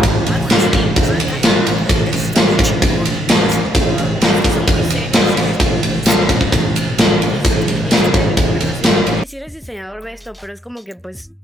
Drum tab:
RD |x-x-x-x-x-x-x-x-|x-x-x-x-x-x-x-x-|x-x-x-x-x-x-x-x-|x-x-x-x-x-x-x-x-|
SD |----o-------o---|----o-------o---|----o-------o---|----o-------o---|
BD |o-----o-o-------|o-----o-o-------|o-----o-o-------|o-----ooo-------|

RD |x-x-x-x-x-x-x-x-|
SD |----o-------o---|
BD |o-----o-o-------|